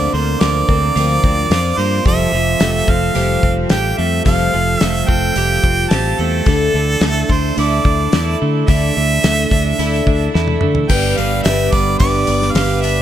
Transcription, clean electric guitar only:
0.00 0.12 D3 medium
0.00 0.40 A#3 medium
0.00 0.44 C4 medium
0.00 0.95 F4 medium
0.14 1.51 D3 medium
0.41 1.77 A#3 medium
0.69 1.23 C4 medium
0.96 1.51 F4 medium
1.24 2.88 C4 medium
1.52 3.15 F4 medium
1.79 2.06 A#3 medium
2.06 2.32 F3 medium
2.34 3.71 F3 medium
2.61 3.98 A3 medium
2.88 3.43 C4 medium
3.15 3.70 G4 medium
3.44 4.82 C4 medium
3.71 5.09 G4 medium
3.99 4.81 A3 medium
4.26 4.52 F3 medium
4.53 5.92 F3 medium
4.81 6.20 A3 medium
5.09 5.63 C4 medium
5.37 5.92 G4 medium
5.64 6.47 C4 medium
5.93 6.48 G4 medium
6.21 7.02 A3 medium
6.48 6.74 D3 medium
6.75 8.13 D3 medium
7.03 8.41 A3 medium
7.31 7.86 D4 medium
7.59 8.12 E4 medium
7.86 9.24 D4 medium
8.13 9.52 E4 medium
8.42 9.23 A3 medium
8.69 8.95 D3 medium
8.97 10.35 D3 medium
9.24 10.61 A3 medium
9.51 10.06 D4 medium
9.79 10.33 E4 medium
10.07 10.90 D4 medium
10.34 10.90 E4 medium
10.62 10.90 A3 medium
10.89 12.28 G2 medium
11.18 11.99 G3 medium
11.45 12.83 D4 medium
11.73 12.27 B3 medium
12.01 13.02 G3 medium
12.28 13.02 B3 medium
12.57 13.02 G4 medium
12.84 13.02 D4 medium

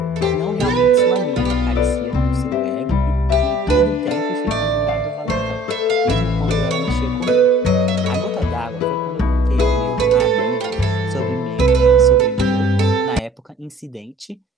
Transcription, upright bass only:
0.00 0.32 E2 medium
0.60 0.85 B1 medium
1.37 1.86 B1 medium
2.13 2.38 C2 medium
2.89 3.40 C2 medium
3.67 3.93 D2 medium
4.47 5.00 A1 medium
5.28 5.54 A1 medium
6.08 6.60 A1 medium
6.87 7.13 B1 medium
7.65 8.15 F#2 medium
8.42 8.67 E2 medium
9.19 9.70 B1 medium
9.98 10.24 A1 medium
10.78 11.30 G2 medium
11.59 12.11 C2 medium
12.38 12.88 G2 medium

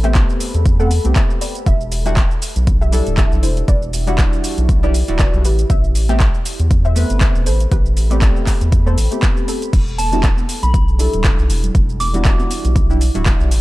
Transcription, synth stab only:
0.03 0.76 A3 medium
0.03 0.76 B3 medium
0.03 0.76 C4 medium
0.03 0.77 G4 loud
0.79 0.90 A3 medium
0.79 0.90 B3 medium
0.79 0.90 C4 medium
0.79 0.91 A4 medium
1.04 1.65 A3 medium
1.04 1.65 B3 medium
1.04 1.65 C4 medium
1.04 1.66 G4 medium
2.05 2.16 G3 loud
2.05 2.16 D4 medium
2.05 2.16 E4 medium
2.05 2.17 F#4 loud
2.92 4.04 G3 medium
2.92 4.04 D4 medium
2.92 4.04 E4 medium
2.92 4.05 A4 medium
4.07 4.79 G3 medium
4.07 4.80 D4 medium
4.07 4.80 E4 medium
4.07 4.80 F#4 loud
4.83 4.94 G3 medium
4.83 4.94 D4 medium
4.83 4.94 E4 medium
4.83 4.94 G4 medium
5.08 5.43 G3 medium
5.08 5.43 D4 medium
5.08 5.43 E4 medium
5.08 5.44 F#4 medium
6.09 6.20 A3 loud
6.09 6.20 B3 medium
6.09 6.20 C4 medium
6.09 6.20 G4 loud
6.95 8.07 A3 medium
6.95 8.07 B3 medium
6.95 8.08 C4 medium
6.95 8.08 B4 medium
8.10 8.83 A3 medium
8.10 8.83 B3 medium
8.10 8.83 C4 medium
8.10 8.84 G4 medium
8.86 8.97 A3 medium
8.86 8.97 B3 medium
8.86 8.97 C4 medium
8.86 8.97 A4 medium
9.11 9.71 A3 medium
9.11 9.72 B3 medium
9.11 9.72 C4 medium
9.11 9.72 G4 medium
10.12 10.23 G3 loud
10.12 10.23 D4 medium
10.12 10.23 E4 medium
10.12 10.23 F#4 loud
10.98 12.10 G3 medium
10.98 12.11 D4 medium
10.98 12.11 E4 medium
10.98 12.11 A4 medium
12.13 12.86 G3 medium
12.13 12.86 D4 medium
12.13 12.87 E4 medium
12.13 12.87 F#4 loud
12.90 13.00 G3 medium
12.90 13.00 D4 medium
12.90 13.01 E4 medium
12.90 13.01 G4 medium
13.15 13.50 G3 medium
13.15 13.50 D4 medium
13.15 13.50 E4 medium
13.15 13.50 F#4 medium

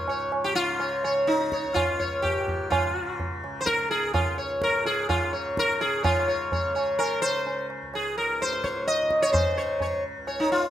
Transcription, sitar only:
0.09 0.31 C#5 soft
0.44 0.55 G4 medium
0.55 1.12 F4 loud
0.80 1.02 C#5 soft
1.04 1.27 C#5 soft
1.27 1.77 D#4 medium
1.53 1.75 C#5 soft
1.74 2.22 F4 medium
2.00 2.22 C#5 soft
2.22 2.70 G4 medium
2.70 3.39 F4 medium
3.61 3.67 C5 medium
3.66 3.90 A#4 loud
3.91 4.13 G#4 medium
4.14 4.36 F4 medium
4.38 4.60 C#5 soft
4.63 4.86 A#4 medium
4.86 5.09 G#4 medium
5.09 5.31 F4 medium
5.33 5.55 C#5 soft
5.59 5.81 A#4 medium
5.81 6.04 G#4 medium
6.03 6.71 F4 medium
6.03 6.26 C#5 soft
6.28 6.50 C#5 soft
6.53 6.74 C#5 soft
6.75 6.97 C#5 soft
6.99 7.21 A#4 medium
7.22 7.66 C5 medium
7.95 8.17 G#4 medium
8.18 8.41 A#4 medium
8.42 8.85 C5 medium
8.64 8.85 C#5 soft
8.88 9.22 D#5 medium
9.22 9.32 C#5 medium
9.33 10.00 C5 medium
9.57 9.79 C#5 soft
9.82 10.03 C#5 soft
10.28 10.49 C#5 soft
10.40 10.52 D#4 medium
10.52 10.70 F4 medium

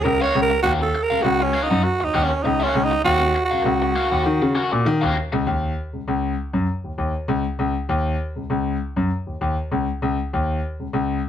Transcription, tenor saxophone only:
0.03 0.24 A#4 loud
0.22 0.41 C#5 loud
0.42 0.62 A#4 loud
0.63 0.72 F#4 loud
0.82 1.04 A4 medium
1.03 1.24 A#4 loud
1.22 1.45 F#4 loud
1.43 1.65 C#4 medium
1.63 1.85 D#4 medium
1.84 2.06 F#4 medium
2.05 2.25 D#4 medium
2.24 2.44 C#4 medium
2.43 2.65 D#4 medium
2.64 2.86 C#4 medium
2.84 3.04 D#4 loud
3.05 3.42 F#4 loud
3.45 4.92 F#4 medium

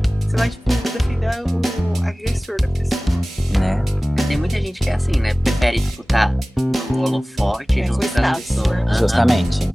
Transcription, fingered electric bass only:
0.00 0.35 G#1 medium
0.35 0.50 A#1 medium
0.52 muted fingered electric bass stroke soft
0.66 0.81 A#1 medium
0.82 muted fingered electric bass stroke soft
1.00 1.28 F1 medium
1.45 1.61 F2 medium
1.63 muted fingered electric bass stroke soft
1.78 2.07 F2 medium
2.26 2.41 F1 medium
2.42 muted fingered electric bass stroke soft
2.59 2.88 F1 medium
3.07 3.21 F2 medium
3.38 3.53 F1 medium
3.55 3.98 G1 medium
4.02 4.35 D2 medium
4.33 4.62 F1 medium
4.81 5.45 F1 medium
5.45 5.60 G1 medium
5.76 5.91 G1 medium
5.93 muted fingered electric bass stroke soft
6.10 6.39 C2 medium
6.57 6.71 C3 medium
6.73 muted fingered electric bass stroke soft
6.90 7.18 C3 medium
7.38 7.52 C2 medium
7.53 muted fingered electric bass stroke soft
7.69 7.98 C2 medium
8.17 8.31 C3 medium
8.50 8.64 C2 medium
8.65 9.08 A#1 medium
9.13 9.47 F2 medium
9.45 9.72 G1 medium

